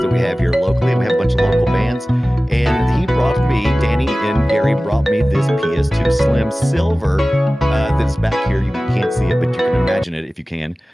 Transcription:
0.00 0.32 B3 loud
0.00 0.32 E4 medium
0.00 0.32 F#4 medium
0.00 0.55 F#4 medium
0.00 0.32 B4 loud
0.11 0.21 B2 medium
0.11 0.22 E4 medium
0.25 0.36 E3 medium
0.39 0.49 B1 medium
0.39 0.50 E5 medium
0.53 1.06 C#5 loud
0.68 0.78 B1 loud
0.68 0.79 F#3 medium
0.81 1.02 B2 loud
0.81 0.93 E3 medium
0.81 1.20 B3 medium
0.81 1.21 E4 medium
0.81 1.21 F#4 medium
0.81 1.21 B4 medium
0.96 1.07 B3 medium
1.10 1.21 E3 medium
1.10 1.36 B4 medium
1.24 1.34 B1 loud
1.24 1.35 E4 medium
1.38 1.48 G#1 medium
1.38 1.58 B3 medium
1.38 1.58 E4 medium
1.38 1.58 F#4 medium
1.38 1.51 B4 medium
1.38 1.58 B4 medium
1.52 1.62 A1 medium
1.52 2.33 B4 medium
1.52 1.63 E5 loud
1.66 1.87 B1 loud
1.66 1.78 E3 medium
1.66 2.34 B3 medium
1.66 2.35 E4 medium
1.66 2.35 F#4 medium
1.66 2.35 B4 medium
1.81 1.92 F#3 medium
2.09 2.19 B2 medium
2.09 2.20 B3 medium
2.23 2.43 B1 loud
2.23 2.34 E3 medium
2.37 2.48 E4 medium
2.51 2.71 C#2 medium
2.51 2.62 E3 medium
2.65 2.95 B3 medium
2.65 2.95 E4 medium
2.65 2.95 F#4 medium
2.65 2.95 A4 loud
2.65 2.77 E5 medium
2.80 3.00 B1 medium
2.94 3.05 F#3 medium
3.08 3.28 B1 medium
3.08 3.19 E3 medium
3.08 3.57 B3 loud
3.08 3.57 E4 medium
3.08 3.57 F#4 medium
3.08 3.57 B4 loud
3.22 3.33 B3 medium
3.36 3.56 B1 medium
3.36 3.47 E3 medium
3.50 3.62 E4 medium
3.64 4.05 C#2 medium
3.64 3.99 C#4 medium
3.64 3.99 E4 medium
3.64 3.99 G#4 medium
3.64 3.99 B4 loud
3.79 3.90 E4 medium
3.93 4.04 E3 medium
4.07 4.18 G#3 medium
4.07 4.85 C#4 loud
4.07 4.85 E4 loud
4.07 4.85 G#4 medium
4.07 4.85 B4 loud
4.35 4.45 C#2 medium
4.35 4.46 B3 medium
4.50 4.61 E3 medium
4.50 5.02 C#5 loud
4.64 4.74 C#3 loud
4.64 4.75 C#4 medium
4.78 4.89 E3 medium
4.92 5.02 C#2 medium
4.92 5.03 E4 medium
5.06 5.46 B4 loud
5.20 5.30 C#2 loud
5.20 5.31 G#3 medium
5.34 5.54 C#3 medium
5.34 5.46 E3 medium
5.34 5.73 C#4 medium
5.34 5.73 E4 medium
5.34 5.73 G#4 medium
5.34 5.74 C#5 medium
5.49 5.60 B3 medium
5.49 5.63 A4 medium
5.63 5.74 E3 medium
5.63 6.07 G#4 medium
5.77 5.87 C#2 medium
5.77 5.88 C#4 medium
5.91 6.01 A1 medium
5.91 6.11 C#4 medium
5.91 6.11 E4 medium
5.91 6.11 G#4 medium
5.91 6.11 B4 medium
6.05 6.15 B1 medium
6.05 6.16 E4 loud
6.05 6.12 B4 loud
6.19 6.39 C#2 loud
6.19 6.30 E3 medium
6.19 6.87 C#4 medium
6.19 6.87 E4 medium
6.19 6.88 G#4 medium
6.19 6.88 B4 medium
6.19 7.85 C#5 medium
6.34 6.45 G#3 medium
6.62 6.72 C#3 medium
6.62 6.73 B3 medium
6.76 6.96 E2 medium
6.76 6.87 E3 medium
6.90 7.01 C#4 medium
7.04 7.24 C#2 medium
7.04 7.15 E3 medium
7.18 7.48 C#4 loud
7.18 7.29 E4 medium
7.18 7.48 E4 medium
7.18 7.48 G#4 medium
7.18 7.48 C#5 loud
7.33 7.53 C#3 loud
7.47 7.58 G#3 medium
7.61 7.81 C#2 medium
7.61 7.72 E3 medium
7.61 8.09 C#4 medium
7.61 8.10 E4 medium
7.61 8.10 G#4 medium
7.61 8.10 B4 loud
7.75 7.86 B3 medium
7.89 8.09 C#2 medium
7.89 8.00 E3 medium
8.03 8.14 C#4 medium
8.18 8.28 A1 loud
8.31 8.46 C#4 loud
8.31 8.46 E4 medium
8.31 8.43 E4 medium
8.31 8.46 G#4 medium
8.31 8.46 B4 loud
8.46 8.66 B1 loud
8.46 10.04 E3 medium
8.46 10.04 F#3 medium
8.46 10.04 B3 medium
8.46 10.04 F#4 medium
8.74 9.32 B3 medium
8.74 9.32 E4 medium
8.74 9.32 F#4 medium
8.74 9.33 B4 medium
8.88 8.98 B2 medium
9.03 9.32 A4 medium
9.17 9.27 B1 medium
9.31 9.51 B2 medium
9.31 9.57 B4 medium
9.59 10.04 B3 medium
9.59 10.04 E4 medium
9.59 10.04 F#4 medium
9.59 10.04 B4 medium
9.59 9.86 B4 medium
9.73 9.83 B1 medium
9.88 10.04 C#5 loud

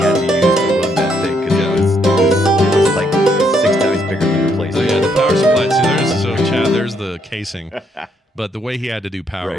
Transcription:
0.00 0.12 G2 medium
0.00 0.14 E3 medium
0.00 0.14 G3 medium
0.00 0.14 C4 medium
0.00 0.15 E4 medium
0.00 0.14 D#5 medium
0.15 0.67 C3 medium
0.15 0.28 E5 medium
0.29 0.42 D5 medium
0.42 0.68 E3 medium
0.42 0.68 G3 medium
0.42 0.68 C4 medium
0.42 0.69 E4 loud
0.42 0.55 C5 medium
0.56 0.69 B4 loud
0.69 1.21 G2 medium
0.69 0.82 C5 medium
0.83 0.97 E5 loud
0.96 1.22 E3 medium
0.96 1.22 G3 medium
0.96 1.23 C4 loud
0.96 1.23 E4 medium
0.96 1.10 G5 loud
1.10 1.77 E5 medium
1.24 1.75 C3 medium
1.50 1.76 E3 medium
1.50 1.76 G3 medium
1.50 1.76 C4 medium
1.50 1.77 E4 loud
1.77 2.29 G2 medium
2.04 2.17 E3 loud
2.04 2.18 G3 loud
2.04 2.18 C4 medium
2.04 2.16 E4 loud
2.04 2.17 C5 medium
2.17 2.32 C4 soft
2.17 2.31 E4 medium
2.17 2.31 A#4 medium
2.31 2.83 G2 medium
2.31 2.45 B4 medium
2.45 2.58 G4 medium
2.58 2.84 D3 medium
2.58 2.85 G3 medium
2.58 2.85 B3 medium
2.58 2.72 F4 medium
2.58 2.85 G4 loud
2.72 2.85 A4 loud
2.85 3.11 D3 medium
2.85 2.99 B4 loud
2.99 3.12 D4 soft
3.12 3.38 D3 medium
3.12 3.38 G3 medium
3.12 3.39 B3 loud
3.12 3.26 G4 medium
3.12 3.39 G4 loud
3.26 3.39 B4 medium
3.40 3.91 C3 medium
3.40 3.53 C5 medium
3.54 3.67 D5 medium
3.66 3.79 E3 medium
3.66 3.80 G3 medium
3.66 3.80 C4 medium
3.66 3.79 E4 medium
3.66 3.79 E5 loud
3.80 3.94 C4 soft
3.80 3.93 E4 medium
3.80 4.06 E5 loud
3.94 4.46 G2 medium
4.21 4.46 E3 medium
4.21 4.47 G3 medium
4.21 4.47 C4 medium
4.21 4.48 E4 loud
4.48 5.00 G2 medium
4.75 5.01 D3 medium
4.75 5.01 G3 medium
4.75 5.01 B3 medium
4.75 5.02 G4 medium
4.89 5.03 A#4 loud
5.02 5.28 D3 medium
5.02 5.16 B4 medium
5.16 5.29 C5 medium
5.29 5.42 D3 medium
5.29 5.43 G3 loud
5.29 5.43 B3 loud
5.29 5.42 G4 loud
5.29 5.43 D5 medium
5.43 5.57 B3 soft
5.43 5.56 G4 medium
5.43 5.56 D#5 medium
5.56 6.08 C3 medium
5.56 5.70 E5 medium
5.70 5.83 G5 medium
5.83 6.09 E3 medium
5.83 6.09 G3 medium
5.83 6.09 C4 medium
5.83 6.10 E4 loud
5.83 5.97 A5 loud
5.98 6.10 F5 medium
6.11 6.62 G2 medium
6.11 6.19 E5 medium
6.37 6.51 E3 medium
6.37 6.51 G3 medium
6.37 6.51 C4 loud
6.37 6.50 E4 loud
6.51 6.65 C4 soft
6.51 6.64 E4 medium
6.64 6.75 C3 medium
6.64 6.76 E3 medium
6.64 6.76 G3 medium
6.64 6.76 C4 medium
6.64 6.77 E4 medium
6.64 6.78 E5 medium

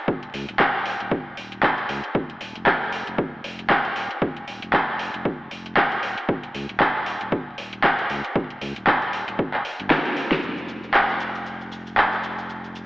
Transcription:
0.08 0.29 D#1 loud
0.08 kick loud
0.23 closed hi-hat medium
0.34 0.46 C#2 loud
0.34 open hi-hat loud
0.49 0.96 D#1 medium
0.49 closed hi-hat medium
0.59 kick loud
0.59 clap loud
0.85 open hi-hat loud
1.00 1.34 D#1 medium
1.00 closed hi-hat medium
1.11 kick loud
1.37 1.85 D#1 medium
1.37 open hi-hat loud
1.52 closed hi-hat medium
1.63 kick loud
1.63 clap loud
1.78 closed hi-hat medium
1.89 2.01 C#2 medium
1.89 open hi-hat loud
2.04 closed hi-hat medium
2.15 2.36 F1 loud
2.15 kick loud
2.30 closed hi-hat soft
2.41 2.53 D#1 loud
2.41 open hi-hat loud
2.55 3.03 F1 medium
2.55 closed hi-hat medium
2.66 kick loud
2.66 clap loud
2.92 open hi-hat loud
3.07 3.41 F1 medium
3.07 closed hi-hat medium
3.18 kick loud
3.44 3.92 F1 medium
3.44 open hi-hat loud
3.59 closed hi-hat medium
3.70 kick loud
3.70 clap loud
3.85 closed hi-hat medium
3.96 4.08 D#1 medium
3.96 open hi-hat loud
4.11 closed hi-hat medium
4.22 4.43 F1 loud
4.22 kick loud
4.37 closed hi-hat medium
4.48 4.59 D#1 loud
4.48 open hi-hat loud
4.62 5.09 F1 medium
4.62 closed hi-hat medium
4.73 kick loud
4.73 clap loud
4.99 open hi-hat loud
5.14 5.48 F1 medium
5.14 closed hi-hat medium
5.25 kick loud
5.51 5.99 F1 medium
5.51 open hi-hat loud
5.66 closed hi-hat medium
5.77 kick loud
5.77 clap loud
5.92 closed hi-hat medium
6.03 6.15 D#1 medium
6.03 open hi-hat loud
6.18 closed hi-hat medium
6.29 6.50 D#1 loud
6.29 kick loud
6.43 closed hi-hat medium
6.54 6.66 C#2 loud
6.54 open hi-hat loud
6.69 7.16 D#1 medium
6.69 closed hi-hat medium
6.80 kick loud
6.80 clap loud
7.06 open hi-hat loud
7.21 7.54 D#1 medium
7.21 closed hi-hat medium
7.32 kick loud
7.58 8.06 D#1 medium
7.58 open hi-hat loud
7.73 closed hi-hat medium
7.84 kick loud
7.84 clap loud
7.99 closed hi-hat medium
8.10 8.22 C#2 medium
8.10 open hi-hat loud
8.25 closed hi-hat medium
8.36 8.57 D#1 loud
8.36 kick loud
8.50 closed hi-hat medium
8.61 8.73 C#2 loud
8.61 open hi-hat loud
8.76 9.23 D#1 medium
8.76 closed hi-hat medium
8.87 kick loud
8.87 clap loud
9.02 closed hi-hat soft
9.13 open hi-hat loud
9.28 9.61 D#1 medium
9.28 closed hi-hat medium
9.39 kick loud
9.54 clap soft
9.65 open hi-hat loud
9.80 9.89 G1 loud
9.80 closed hi-hat medium
9.91 kick loud
9.91 snare loud
9.91 clap loud
10.05 closed hi-hat medium
10.17 open hi-hat medium
10.31 snare medium
10.31 closed hi-hat medium
10.42 12.86 F1 medium
10.42 cabasa soft
10.57 cabasa soft
10.69 cabasa medium
10.83 cabasa soft
10.94 clap loud
10.94 cabasa soft
11.09 cabasa soft
11.20 cabasa medium
11.35 cabasa soft
11.46 cabasa soft
11.61 cabasa soft
11.72 cabasa medium
11.87 cabasa soft
11.97 clap loud
11.97 cabasa soft
12.13 cabasa soft
12.24 cabasa medium
12.39 cabasa soft
12.50 cabasa soft
12.64 cabasa soft
12.75 cabasa medium

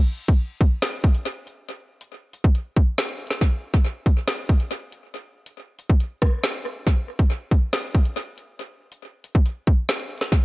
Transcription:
0.28 kick loud
0.28 closed hi-hat loud
0.61 kick loud
0.61 closed hi-hat medium
0.82 snare loud
1.04 kick medium
1.15 closed hi-hat medium
1.25 closed hi-hat medium
1.47 closed hi-hat medium
1.69 closed hi-hat medium
2.01 closed hi-hat medium
2.33 closed hi-hat medium
2.44 kick medium
2.55 closed hi-hat medium
2.77 kick medium
2.98 snare loud
3.09 closed hi-hat medium
3.20 closed hi-hat soft
3.27 snare medium
3.27 closed hi-hat medium
3.34 closed hi-hat medium
3.41 kick loud
3.41 closed hi-hat medium
3.74 kick loud
3.74 closed hi-hat medium
4.06 kick loud
4.06 closed hi-hat medium
4.28 snare loud
4.49 kick medium
4.60 closed hi-hat medium
4.71 closed hi-hat medium
4.92 closed hi-hat medium
5.14 closed hi-hat medium
5.46 closed hi-hat medium
5.79 closed hi-hat medium
5.90 kick medium
6.00 closed hi-hat medium
6.22 kick medium
6.22 cross-stick medium
6.44 snare loud
6.54 closed hi-hat medium
6.65 open hi-hat medium
6.87 kick loud
6.87 closed hi-hat medium
7.19 kick loud
7.19 closed hi-hat medium
7.51 kick medium
7.51 closed hi-hat medium
7.73 snare loud
7.95 kick medium
8.05 closed hi-hat medium
8.16 closed hi-hat medium
8.38 closed hi-hat medium
8.59 closed hi-hat medium
8.92 closed hi-hat medium
9.24 closed hi-hat medium
9.35 kick medium
9.46 closed hi-hat medium
9.67 kick medium
9.89 snare loud
10.00 closed hi-hat medium
10.10 closed hi-hat soft
10.18 snare medium
10.18 closed hi-hat medium
10.25 closed hi-hat medium
10.32 kick loud
10.32 closed hi-hat medium

